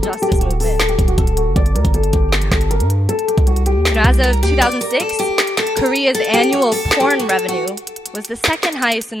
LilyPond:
<<
  \new Staff \with { instrumentName = "Steel-string acoustic guitar" } { \time 4/4 \key c \dorian \tempo 4 = 157 a'8 g'8 fis'8 a'8. g'8 fis'16 a'8 fis'8 | d''8 bes'8 a'8 g'4 a'8 bes'8 r8 | a'8 g'8 fis'8 g'4. bes'8 g'8 | d''8 bes'8 a'8 g'4 a'8 bes'8 r8 |
a'8 g'8 fis'8 a'8. g'8 fis'16 a'8 fis'8 | r1 | }
  \new Staff \with { instrumentName = "808-style bass" } { \clef bass \time 4/4 \key c \dorian r8. d,,4.~ d,,16 d,,8 d,,8. fis,,16 | g,,8 d,16 g,,8. g,,4 g,,8. g,8. | r8. c,4 ees,16. c,16. c,4 ees,16 c,16 | r1 |
r1 | r1 | }
  \new DrumStaff \with { instrumentName = "Drums" } \drummode { \time 4/4 hh16 hh16 hh16 <hh bd>16 hh16 hh16 hho8 <hc hh sn>16 hh16 <hh bd>16 hh16 <hh bd>16 hh16 hh8 | <hh bd>16 hh16 hh16 <hh bd>16 hh16 hh16 <hh bd>8 <hc hh sn>16 hh16 <hc hh bd sn>16 hh16 hh16 hh16 hh8 | hh16 hh16 hh16 <hh bd>16 hh16 hh16 hh8 <hc hh sn>16 hh16 <hh bd>16 hh16 hh16 hh16 hh8 | hh16 hh16 hh16 hh16 hh16 hh16 hh8 <hc hh sn>16 hh16 <hc hh sn>16 hh16 hh16 hh16 hh8 |
hh16 hh16 hh16 hh16 hh16 hh16 hho8 <hc hh sn>16 hh16 hh16 hh16 hh16 hh16 hh8 | hh16 hh16 hh16 hh16 hh16 hh16 hh8 <hc hh sn>16 hh16 <hc hh sn>16 hh16 hh16 hh16 hh8 | }
>>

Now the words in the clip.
justice movement. Yeah. You know, as of 2006, Korea's annual porn revenue was the second highest in